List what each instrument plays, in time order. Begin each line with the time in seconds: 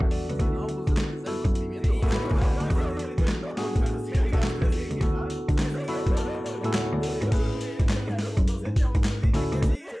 Already playing: tine electric piano B3 D4 F#4 A4 F#5
0.00 cello E2, tine electric piano E5, kick
0.11 tine electric piano D5, open hi-hat
0.29 cello C#2, tine electric piano B4, closed hi-hat
0.40 cello D2, tine electric piano B3 E4 F#4 A4, kick, closed hi-hat
0.68 cello D3, closed hi-hat
0.87 cello D3, kick, closed hi-hat
0.97 snare, clap, closed hi-hat
1.26 cello F#2, tine electric piano B3 E4 F#4 A4, open hi-hat
1.45 cello F#2, kick, closed hi-hat
1.55 closed hi-hat
1.84 cello A2, kick, closed hi-hat
2.02 cello A2, tine electric piano B3 E4 F#4 A4, kick, closed hi-hat
2.10 cello D2, tine electric piano B4 B5, snare, clap, closed hi-hat
2.31 cello D2, tine electric piano G#5, kick
2.42 tine electric piano F#5, kick, open hi-hat
2.60 cello D2, closed hi-hat
2.70 cello E2, tine electric piano B3 D4 F#4 G#4, kick, closed hi-hat
2.78 tine electric piano A4
2.99 cello E3, closed hi-hat
3.18 cello E3, kick, closed hi-hat
3.28 snare, clap, closed hi-hat
3.57 cello A2, tine electric piano B3 D4 F#4 G#4, snare, open hi-hat
3.76 cello A2, kick, closed hi-hat
3.86 closed hi-hat
4.15 cello B2, kick, closed hi-hat
4.33 cello B2, tine electric piano B3 D4 F#4 A4, kick, closed hi-hat
4.43 cello E2, snare, clap, closed hi-hat
4.62 cello E2, kick
4.72 open hi-hat
4.91 cello C#2, closed hi-hat
5.01 cello D2, tine electric piano B3 E4 F#4 A4, kick, closed hi-hat, tambourine
5.30 cello D3, closed hi-hat, tambourine
5.49 cello D3, kick, closed hi-hat
5.58 snare, clap, closed hi-hat, tambourine
5.88 cello F#2, tine electric piano B3 E4 F#4 A4 B5, open hi-hat
6.06 cello F#2, kick, closed hi-hat
6.17 tine electric piano A5, closed hi-hat, tambourine
6.46 cello A2, closed hi-hat, tambourine
6.64 cello A2, tine electric piano B3 E4 F#4 A4 G#5, closed hi-hat
6.74 cello D2, tine electric piano C#5 F#5, snare, clap, closed hi-hat, tambourine
6.93 cello D2, tine electric piano D5
7.03 open hi-hat, tambourine
7.22 cello G#2, tine electric piano B4, closed hi-hat
7.32 cello A2, tine electric piano C#4 E4 G#4 B4, kick, closed hi-hat, crash, tambourine
7.61 closed hi-hat, tambourine
7.80 cello G#2, kick, closed hi-hat
7.89 cello G#2, snare, clap, closed hi-hat, tambourine
8.08 cello G#2
8.19 snare, open hi-hat
8.37 cello F#2, kick, closed hi-hat
8.47 closed hi-hat, tambourine
8.66 cello G#2
8.76 kick, closed hi-hat, tambourine
8.95 cello G#2, kick, closed hi-hat
9.04 snare, clap, closed hi-hat, tambourine
9.24 cello A2, kick
9.34 cello D2, tine electric piano C#4 E4 F#4 A4, open hi-hat, tambourine
9.52 cello C#2, closed hi-hat
9.63 cello D2, kick, closed hi-hat, tambourine